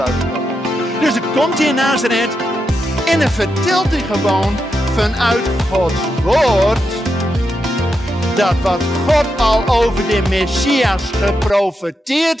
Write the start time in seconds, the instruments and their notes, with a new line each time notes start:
Already playing: supersaw synth C3 F4
0.06 analog synth bass F1, supersaw synth G3 A3, analog polysynth A3 C4 F4 G4, synth arpeggio sound C4, muted clean electric guitar stroke, open hi-hat
0.21 clean electric guitar E4, synth arpeggio sound F5, closed hi-hat
0.36 clean electric guitar F4
0.50 synth arpeggio sound C4, muted clean electric guitar stroke
0.65 analog polysynth A3 C4 F4 A4, clean electric guitar G4
0.79 synth arpeggio sound F4
0.94 analog polysynth A3 C4 F4 A4
1.08 clean electric guitar F4
1.23 analog polysynth A3 C4 F4 A4, synth arpeggio sound F4, muted clean electric guitar stroke
1.38 clean electric guitar E4
1.52 analog polysynth A3 C4 F4 G4, clean electric guitar E4, synth arpeggio sound F5
1.67 synth arpeggio sound F4
1.81 analog polysynth A3 C4 F4 G4, synth arpeggio sound C4, muted clean electric guitar stroke
1.96 clean electric guitar F4, synth arpeggio sound F5
2.10 analog polysynth A3 C4 F4 A4, synth arpeggio sound F4
2.39 analog polysynth A3 C4 F4 A4, clean electric guitar C4, synth arpeggio sound F5
2.54 synth arpeggio sound F4
2.69 analog synth bass C2, supersaw synth C3 E3 G3 E4, synth arpeggio sound G3, analog polysynth G3 C4 E4 G4, clean electric guitar C4, kick, crash, tambourine, shaker
2.83 muted clean electric guitar stroke, closed hi-hat, shaker
2.98 analog polysynth G3 C4 E4 A4, clean electric guitar E4, open hi-hat, tambourine, shaker
3.12 analog synth bass G2, synth arpeggio sound G3, closed hi-hat, shaker
3.27 analog polysynth G3 C4 E4 G4, synth arpeggio sound E5, kick, snare, clap, tambourine, shaker
3.42 clean electric guitar D4, synth arpeggio sound G5, closed hi-hat, shaker
3.56 synth arpeggio sound G3, analog polysynth G3 C4 E4 G4, muted clean electric guitar stroke, open hi-hat, shaker
3.71 clean electric guitar C4, synth arpeggio sound E5, closed hi-hat, shaker
3.85 analog synth bass G2, analog polysynth G3 C4 E4 G4, clean electric guitar C4, synth arpeggio sound G5, kick, tambourine, shaker
4.00 synth arpeggio sound G3, closed hi-hat, shaker
4.14 analog synth bass G2, analog polysynth G3 C4 E4 G4, muted clean electric guitar stroke, open hi-hat, tambourine, shaker
4.29 clean electric guitar D4, synth arpeggio sound G5, closed hi-hat, shaker
4.43 analog polysynth G3 C4 E4 G4, synth arpeggio sound G3, kick, snare, clap, tambourine, shaker
4.58 clean electric guitar D4, synth arpeggio sound E5, closed hi-hat, shaker
4.73 analog synth bass C2, analog polysynth G3 C4 E4 G4, muted clean electric guitar stroke, open hi-hat, tambourine, shaker
4.87 synth arpeggio sound G3, clean electric guitar E4, closed hi-hat, shaker
5.02 analog synth bass F2, analog polysynth A3 C4 F4 G4, supersaw synth A3 F4, clean electric guitar F4, synth arpeggio sound G4, kick, tambourine, shaker
5.16 synth arpeggio sound A4, muted clean electric guitar stroke, closed hi-hat, shaker
5.31 analog polysynth A3 C4 F4 G4, synth arpeggio sound A3, clean electric guitar G4, open hi-hat, tambourine, shaker
5.45 analog synth bass C2, synth arpeggio sound G4, closed hi-hat, shaker
5.60 analog polysynth A3 C4 F4 A4, synth arpeggio sound A4, kick, snare, clap, tambourine, shaker
5.74 synth arpeggio sound A3, clean electric guitar F4, closed hi-hat, shaker
5.89 analog polysynth A3 C4 F4 G4, synth arpeggio sound G4, muted clean electric guitar stroke, open hi-hat, shaker
6.04 clean electric guitar E4, closed hi-hat, shaker
6.18 analog synth bass C2, analog polysynth A3 C4 F4 G4, synth arpeggio sound A3, clean electric guitar E4, kick, tambourine, shaker
6.33 synth arpeggio sound G4, closed hi-hat, shaker
6.47 analog synth bass C2, analog polysynth A3 C4 F4 G4, muted clean electric guitar stroke, open hi-hat, tambourine, shaker
6.62 clean electric guitar F4, closed hi-hat, shaker
6.76 analog polysynth A3 C4 F4 A4, synth arpeggio sound G4, kick, snare, clap, tambourine, shaker
6.91 synth arpeggio sound A4, closed hi-hat, shaker
7.05 analog synth bass F2, analog polysynth A3 C4 F4 G4, synth arpeggio sound A3, clean electric guitar C4, open hi-hat, tambourine, shaker
7.20 synth arpeggio sound G4, closed hi-hat, shaker
7.35 analog synth bass A#1, supersaw synth F3 A#3 F4, analog polysynth A#3 C4 F4 A#4, synth arpeggio sound A#3, clean electric guitar A#3, kick, tambourine, shaker
7.50 muted clean electric guitar stroke, closed hi-hat, shaker
7.64 analog polysynth A#3 C4 F4 A#4, clean electric guitar E4, open hi-hat, tambourine, shaker
7.78 analog synth bass F2, synth arpeggio sound A#3, closed hi-hat, shaker
7.93 synth arpeggio sound F5, kick, snare, clap, tambourine, shaker
8.08 clean electric guitar D4, synth arpeggio sound A#5, closed hi-hat, shaker
8.22 analog polysynth A#3 C4 F4 A#4, synth arpeggio sound A#3, muted clean electric guitar stroke, open hi-hat, shaker
8.37 clean electric guitar C4, synth arpeggio sound F5, closed hi-hat, shaker
8.51 analog synth bass F2, analog polysynth A#3 C4 F4 A#4, clean electric guitar C4, synth arpeggio sound A#5, kick, tambourine, shaker
8.66 synth arpeggio sound A#3, closed hi-hat, shaker
8.80 analog synth bass F2, analog polysynth A#3 C4 F4 G4, muted clean electric guitar stroke, open hi-hat, tambourine, shaker
8.95 clean electric guitar D4, synth arpeggio sound A#5, closed hi-hat, shaker
9.09 analog polysynth A#3 C4 F4 C5, synth arpeggio sound A#3, kick, snare, clap, tambourine, shaker
9.24 clean electric guitar D4, synth arpeggio sound F5, closed hi-hat, shaker
9.38 analog synth bass F1, supersaw synth G3 A3 F4, analog polysynth A3 C4 F4 G4, muted clean electric guitar stroke, open hi-hat, tambourine, shaker
9.53 synth arpeggio sound A3, clean electric guitar E4, closed hi-hat, shaker
9.68 analog synth bass F1, clean electric guitar F4, synth arpeggio sound G4, kick, tambourine, shaker
9.82 synth arpeggio sound A4, muted clean electric guitar stroke, closed hi-hat, shaker
9.97 analog polysynth A3 C4 F4 G4, synth arpeggio sound A3, clean electric guitar G4, open hi-hat, tambourine, shaker
10.11 analog synth bass C2, synth arpeggio sound G4, closed hi-hat, shaker
10.26 analog polysynth A3 C4 F4 G4, synth arpeggio sound A4, kick, snare, clap, tambourine, shaker
10.40 synth arpeggio sound A3, clean electric guitar F4, closed hi-hat, shaker
10.55 analog polysynth A3 C4 F4 G4, synth arpeggio sound G4, muted clean electric guitar stroke, open hi-hat, tambourine, shaker
10.70 clean electric guitar E4, closed hi-hat, shaker
10.84 analog synth bass C2, analog polysynth A3 C4 F4 G4, synth arpeggio sound A3, clean electric guitar E4, kick, shaker
10.99 synth arpeggio sound G4, closed hi-hat, shaker
11.13 analog synth bass C2, analog polysynth A3 C4 F4 A4, muted clean electric guitar stroke, open hi-hat, tambourine, shaker
11.28 clean electric guitar F4, closed hi-hat, shaker
11.42 analog polysynth A3 C4 F4 G4, synth arpeggio sound G4, kick, snare, clap, tambourine, shaker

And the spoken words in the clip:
uitgesproken. Dus dan komt hij in Nazareth en dan vertelt hij gewoon vanuit Gods woord dat wat God al over de Messias geprofeteerd